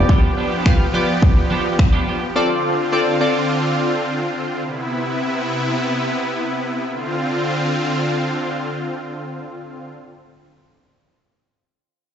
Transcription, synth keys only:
0.00 0.49 B3 medium
0.00 0.49 F4 medium
0.00 0.49 G4 medium
0.00 0.49 D5 loud
0.66 0.86 B3 medium
0.66 0.86 F4 medium
0.66 0.86 G4 medium
0.66 0.86 F5 medium
0.94 1.75 B3 medium
0.94 1.75 F4 medium
0.94 1.76 G4 medium
0.94 1.76 D5 medium
2.36 2.76 C4 medium
2.36 2.76 F4 medium
2.36 2.76 A4 medium
2.36 2.77 D5 medium
2.92 3.12 C4 medium
2.92 3.13 F4 medium
2.92 3.13 A4 medium
2.92 3.13 D5 medium
3.20 4.02 C4 medium
3.20 4.02 F4 medium
3.20 4.02 A4 medium
3.20 4.02 D5 medium

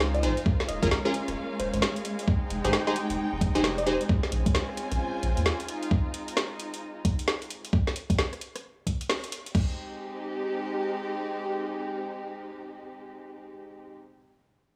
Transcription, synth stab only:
0.00 0.21 D#4 loud
0.00 0.21 F4 medium
0.00 0.21 G#4 medium
0.00 0.21 C5 loud
0.23 0.32 D#4 medium
0.23 0.32 F4 medium
0.23 0.32 G#4 medium
0.23 0.32 C5 medium
0.82 0.88 C#4 loud
0.82 0.88 F4 loud
0.82 0.88 G#4 loud
0.82 0.88 A#4 loud
1.05 1.14 C#4 medium
1.05 1.14 F4 medium
1.05 1.14 G#4 medium
1.05 1.14 A#4 loud
2.64 2.84 D#4 medium
2.64 2.84 G4 medium
2.64 2.84 G#4 medium
2.64 2.84 C5 medium
2.87 2.96 D#4 medium
2.87 2.96 G4 medium
2.87 2.96 G#4 medium
2.87 2.95 C5 loud
3.55 3.85 D#4 medium
3.55 3.84 G4 medium
3.55 3.84 G#4 medium
3.55 3.85 C5 loud
3.86 3.95 D#4 medium
3.86 3.95 G4 medium
3.86 3.95 G#4 medium
3.86 3.95 C5 loud

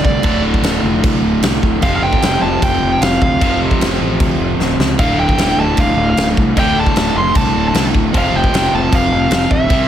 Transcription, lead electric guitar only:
0.05 0.41 D5 medium
1.83 1.95 F5 loud
1.96 2.03 F5 medium
2.03 2.39 G5 loud
2.42 2.64 A5 loud
2.64 2.91 G5 loud
2.92 3.01 G5 medium
3.01 3.21 F5 medium
3.22 3.58 F5 medium
4.99 5.19 F5 medium
5.19 5.60 G5 loud
5.60 5.79 A5 loud
5.80 6.09 F5 loud
6.10 6.27 F5 medium
6.59 6.78 G5 loud
6.80 7.17 A5 loud
7.18 7.36 C6 loud
7.36 7.66 A5 loud
7.68 7.85 A5 loud
8.18 8.36 F5 loud
8.36 8.74 G5 loud
8.75 8.94 A5 loud
8.95 9.52 F5 loud
9.52 9.87 E5 medium

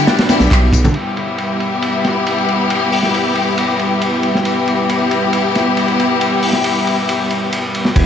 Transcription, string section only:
0.00 0.27 B3 medium
0.00 0.26 E4 medium
0.00 0.27 G4 medium
0.29 0.43 B3 medium
0.29 0.43 E4 medium
0.29 0.43 G4 medium
0.95 4.43 B3 medium
0.95 4.43 E4 medium
0.95 4.43 G4 medium
4.45 7.93 B3 medium
4.45 7.93 E4 medium
4.45 7.93 G4 medium

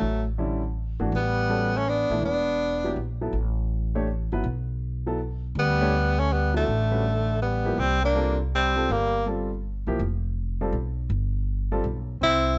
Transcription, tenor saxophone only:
0.00 0.26 A3 medium
1.16 1.79 B3 medium
1.78 1.90 C#4 medium
1.89 2.24 D4 loud
2.25 2.94 D4 medium
5.59 6.21 B3 loud
6.20 6.34 C#4 medium
6.33 6.56 B3 medium
6.56 7.38 A3 medium
7.42 7.81 B3 medium
7.80 8.03 C4 loud
8.05 8.38 D4 medium
8.55 8.93 C4 medium
8.92 9.27 A#3 medium
12.23 12.57 E4 loud

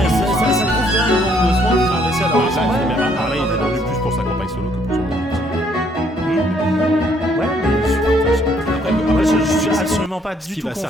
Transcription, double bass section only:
0.04 0.56 A1 medium
0.67 1.18 A1 medium
1.29 1.81 B1 medium
1.91 2.43 E1 medium
2.53 3.06 A1 medium
3.17 3.70 A1 medium
3.81 4.35 B1 medium
4.46 5.00 B1 soft
5.11 5.19 E2 medium
5.32 5.40 E2 medium
5.53 5.61 E2 medium
5.74 5.82 E2 medium
5.96 6.04 E2 medium
6.17 6.25 E2 medium
6.38 6.46 F#2 medium
6.59 6.67 F#2 medium
6.80 6.88 F#2 medium
7.01 7.09 E2 medium
7.22 7.30 E2 medium
7.43 7.51 E2 medium
7.64 7.72 C#2 medium
7.85 7.93 C#2 medium
8.05 8.13 C#2 medium
8.26 8.34 C#2 medium
8.47 8.55 C#2 medium
8.67 8.75 C#2 medium
8.87 8.95 B1 medium
9.08 9.16 B1 medium
9.29 9.37 B1 medium
9.50 9.58 E2 medium
9.71 9.79 E2 medium
9.91 9.99 E2 medium

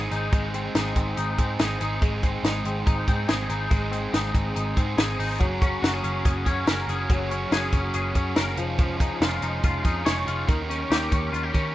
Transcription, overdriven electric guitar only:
0.00 0.11 G#3 soft
0.00 0.12 C4 medium
0.00 0.11 D#4 medium
0.00 0.10 G#4 medium
0.11 0.32 G#3 soft
0.11 0.33 C4 soft
0.11 0.33 D#4 medium
0.11 0.32 G#4 soft
0.33 0.54 G#2 medium
0.33 0.54 D#3 medium
0.33 0.54 G#3 medium
0.33 0.54 C4 medium
0.33 0.54 D#4 medium
0.33 0.53 G#4 medium
0.54 0.74 G#3 soft
0.54 0.75 C4 medium
0.54 0.76 D#4 soft
0.54 0.75 G#4 medium
0.75 1.40 G#3 medium
0.75 1.39 C4 medium
0.75 1.38 D#4 medium
0.75 1.38 G#4 medium
1.38 1.58 G#3 soft
1.38 1.59 C4 soft
1.38 1.60 D#4 medium
1.38 1.59 G#4 medium
1.59 1.80 G#3 medium
1.59 1.81 C4 medium
1.59 1.80 D#4 medium
1.59 1.79 G#4 medium
1.80 2.01 G#3 soft
1.80 2.01 C4 soft
1.80 2.02 D#4 medium
1.80 2.01 G#4 medium
2.01 2.23 G#2 medium
2.01 2.23 D#3 medium
2.01 2.23 G#3 medium
2.01 2.23 C4 medium
2.01 2.23 D#4 medium
2.01 2.22 G#4 medium
2.23 2.43 G#3 soft
2.23 2.44 C4 soft
2.23 2.45 D#4 medium
2.23 2.44 G#4 medium
2.44 3.09 G#3 medium
2.44 3.07 C4 medium
2.44 3.07 D#4 medium
2.44 3.06 G#4 medium
3.07 3.27 G#3 soft
3.07 3.28 C4 medium
3.07 3.29 D#4 soft
3.07 3.28 G#4 medium
3.28 3.50 G#3 medium
3.28 3.50 C4 medium
3.28 3.50 D#4 medium
3.28 3.48 G#4 medium
3.50 3.72 G#3 soft
3.50 3.72 C4 soft
3.50 3.72 D#4 soft
3.50 3.71 G#4 medium
3.72 3.93 G#2 medium
3.72 3.93 D#3 medium
3.72 3.93 G#3 medium
3.72 3.93 C4 medium
3.72 3.92 D#4 medium
3.72 3.91 G#4 medium
3.92 4.12 G#3 soft
3.92 4.13 C4 soft
3.92 4.14 D#4 soft
3.92 4.13 G#4 medium
4.13 4.79 G#3 medium
4.13 4.77 C4 medium
4.13 4.76 D#4 medium
4.13 4.75 G#4 medium
4.76 4.96 G#3 soft
4.76 4.97 C4 soft
4.76 4.98 D#4 soft
4.76 4.98 G#4 medium
4.98 5.19 G#3 soft
4.98 5.19 C4 medium
4.98 5.18 D#4 medium
4.98 5.16 G#4 medium
5.18 5.40 G#3 soft
5.18 5.40 C4 soft
5.18 5.40 D#4 soft
5.18 5.40 G#4 medium
5.40 5.61 F#3 medium
5.40 5.61 A#3 medium
5.40 5.62 C#4 medium
5.40 5.61 F#4 medium
5.40 5.59 G#4 medium
5.60 5.81 C#4 soft
5.60 5.82 F#4 medium
5.60 5.82 G#4 medium
5.81 6.45 A#3 medium
5.81 6.48 C#4 medium
5.81 6.46 F#4 medium
5.81 6.45 G#4 medium
6.45 6.66 C#4 medium
6.45 6.67 F#4 soft
6.45 6.67 G#4 medium
6.65 6.88 A#3 medium
6.65 6.88 C#4 medium
6.65 6.88 F#4 medium
6.65 6.86 G#4 medium
6.87 7.08 C#4 soft
6.87 7.09 F#4 soft
6.87 7.09 G#4 soft
7.09 7.30 F#3 medium
7.09 7.31 A#3 medium
7.09 7.31 C#4 medium
7.09 7.30 F#4 medium
7.09 7.28 G#4 medium
7.29 7.50 C#4 soft
7.29 7.51 F#4 soft
7.29 7.51 G#4 medium
7.50 8.15 A#3 medium
7.50 8.17 C#4 medium
7.50 8.15 F#4 medium
7.50 8.14 G#4 medium
8.14 8.35 C#4 soft
8.14 8.37 F#4 soft
8.14 8.36 G#4 medium
8.35 8.57 A#3 medium
8.35 8.58 C#4 medium
8.35 8.58 F#4 medium
8.35 8.55 G#4 medium
8.57 8.78 C#4 soft
8.57 8.78 D#4 soft
8.57 8.78 G#4 medium
8.78 9.00 F3 medium
8.78 9.00 G#3 medium
8.78 9.00 C#4 medium
8.78 9.00 D#4 medium
8.78 8.98 G#4 medium
8.99 9.20 C#4 soft
8.99 9.22 D#4 medium
8.99 9.21 G#4 medium
9.20 9.84 G#3 medium
9.20 9.87 C#4 medium
9.20 9.85 D#4 medium
9.20 9.83 G#4 medium
9.84 10.05 C#4 soft
9.84 10.06 D#4 soft
9.84 10.05 G#4 medium
10.05 10.27 G#3 medium
10.05 10.27 C#4 medium
10.05 10.26 D#4 medium
10.05 10.25 G#4 medium
10.26 10.47 C#4 soft
10.26 10.48 D#4 soft
10.26 10.48 G#4 medium
10.47 10.69 D#3 medium
10.47 10.69 A#3 medium
10.47 10.70 C#4 medium
10.47 10.70 G4 medium
10.47 10.68 A#4 medium
10.69 10.91 C#4 soft
10.69 10.92 G4 medium
10.69 10.91 A#4 medium
10.91 11.74 A#3 medium
10.91 11.55 C#4 medium
10.91 11.54 G4 medium
10.91 11.53 A#4 medium
11.53 11.74 C#4 soft
11.53 11.74 G4 soft
11.53 11.74 A#4 medium

